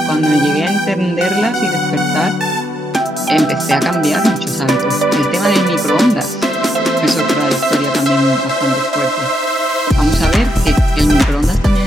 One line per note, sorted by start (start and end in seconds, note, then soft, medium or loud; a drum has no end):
0.00 1.19 E3 medium
0.00 1.17 G3 medium
0.00 1.17 B3 medium
0.00 1.17 G4 medium
0.00 2.91 B4 medium
0.00 0.14 G5 medium
0.23 0.57 G5 medium
0.67 0.84 G5 medium
1.21 2.93 D3 medium
1.21 2.93 F#3 medium
1.21 2.93 B3 medium
1.21 2.93 F#4 medium
1.21 1.47 F#5 loud
1.54 1.88 F#5 medium
1.97 2.31 F#5 loud
2.41 2.58 A5 medium
2.95 4.67 E3 medium
2.95 6.39 G3 medium
2.95 6.39 B3 medium
2.95 6.39 G4 medium
2.95 4.67 B4 medium
2.95 3.21 E5 medium
2.95 3.21 G5 loud
2.95 3.21 G5 medium
2.95 snare soft
2.95 closed hi-hat medium
2.95 riser medium
3.06 closed hi-hat medium
3.17 open hi-hat loud
3.27 3.62 E5 medium
3.27 3.62 G5 loud
3.27 closed hi-hat soft
3.38 snare soft
3.38 closed hi-hat medium
3.49 closed hi-hat medium
3.60 open hi-hat loud
3.71 4.05 E5 medium
3.71 4.05 G5 medium
3.71 closed hi-hat medium
3.82 snare medium
3.82 closed hi-hat medium
3.93 closed hi-hat medium
4.03 open hi-hat loud
4.14 4.32 E5 medium
4.14 4.32 G5 medium
4.14 open hi-hat medium
4.25 snare medium
4.25 closed hi-hat medium
4.36 closed hi-hat medium
4.47 open hi-hat loud
4.58 closed hi-hat medium
4.69 6.41 D3 medium
4.69 6.41 B4 medium
4.69 4.95 B4 medium
4.69 4.94 D5 loud
4.69 4.95 D5 medium
4.69 snare medium
4.69 closed hi-hat medium
4.80 closed hi-hat soft
4.90 open hi-hat loud
5.01 5.36 B4 medium
5.01 5.36 D5 medium
5.01 5.36 D5 loud
5.01 closed hi-hat soft
5.12 snare medium
5.12 closed hi-hat medium
5.23 closed hi-hat soft
5.34 open hi-hat loud
5.45 5.79 B4 medium
5.45 5.79 D5 medium
5.45 open hi-hat medium
5.56 snare medium
5.56 closed hi-hat medium
5.67 closed hi-hat soft
5.77 open hi-hat loud
5.88 6.05 B4 medium
5.88 6.05 D5 medium
5.88 closed hi-hat medium
5.99 snare medium
5.99 closed hi-hat medium
6.10 closed hi-hat medium
6.21 open hi-hat loud
6.32 closed hi-hat medium
6.43 8.15 E3 medium
6.43 8.15 A3 medium
6.43 8.15 C4 medium
6.43 8.15 A4 medium
6.43 8.15 C5 medium
6.43 6.68 C5 medium
6.43 6.68 E5 medium
6.43 snare medium
6.43 closed hi-hat medium
6.53 closed hi-hat soft
6.64 snare medium
6.64 open hi-hat loud
6.75 7.10 C5 medium
6.75 7.10 E5 medium
6.75 closed hi-hat soft
6.86 snare medium
6.86 closed hi-hat medium
6.97 closed hi-hat soft
7.08 snare medium
7.08 open hi-hat loud
7.19 7.28 C5 medium
7.19 7.28 E5 medium
7.19 closed hi-hat medium
7.29 7.55 C5 medium
7.29 7.55 E5 loud
7.29 7.55 E5 medium
7.29 snare medium
7.29 closed hi-hat medium
7.40 closed hi-hat soft
7.51 snare medium
7.51 open hi-hat loud
7.62 7.97 C5 medium
7.62 7.97 E5 medium
7.62 open hi-hat medium
7.73 snare medium
7.73 closed hi-hat medium
7.84 closed hi-hat medium
7.95 snare medium
7.95 open hi-hat loud
8.06 8.15 C5 medium
8.06 8.15 E5 medium
8.06 closed hi-hat medium
8.17 8.43 C5 medium
8.17 8.43 E5 loud
8.49 8.58 C5 medium
8.49 8.58 E5 loud
8.60 8.86 C5 medium
8.60 8.86 E5 loud
8.93 9.02 C5 medium
8.93 9.02 E5 medium
9.04 9.24 C5 medium
9.04 9.24 E5 loud
9.25 9.45 C5 medium
9.25 9.45 E5 loud
9.47 9.67 C5 medium
9.47 9.67 E5 loud
9.69 9.89 C5 medium
9.69 9.89 E5 loud
9.90 11.63 E3 medium
9.90 11.63 G3 medium
9.90 11.86 B3 medium
9.90 11.63 G4 medium
9.90 11.63 B4 medium
9.90 10.16 E5 medium
9.90 10.16 G5 loud
9.90 kick loud
9.90 closed hi-hat medium
9.90 crash loud
9.90 sub drop medium
10.01 closed hi-hat medium
10.12 10.19 E1 medium
10.12 open hi-hat loud
10.23 10.30 D1 medium
10.23 10.58 E5 medium
10.23 10.58 G5 loud
10.23 closed hi-hat medium
10.34 kick loud
10.34 clap loud
10.34 closed hi-hat medium
10.45 closed hi-hat medium
10.56 10.63 E1 loud
10.56 open hi-hat loud
10.67 10.74 E1 medium
10.67 11.01 E5 medium
10.67 11.01 G5 loud
10.67 11.01 G5 medium
10.67 closed hi-hat medium
10.77 kick loud
10.77 closed hi-hat medium
10.88 closed hi-hat medium
10.99 11.06 E1 medium
10.99 open hi-hat loud
11.10 11.17 E1 medium
11.10 11.27 E5 medium
11.10 11.27 G5 medium
11.10 closed hi-hat medium
11.21 kick loud
11.21 clap loud
11.21 closed hi-hat medium
11.32 closed hi-hat medium
11.43 11.50 E1 loud
11.43 open hi-hat loud
11.53 11.61 E1 medium
11.53 closed hi-hat medium
11.64 11.86 D3 medium
11.64 11.86 G3 medium
11.64 11.86 G4 medium
11.64 11.86 B4 medium
11.64 11.86 D5 loud
11.64 kick loud
11.64 closed hi-hat medium
11.75 closed hi-hat medium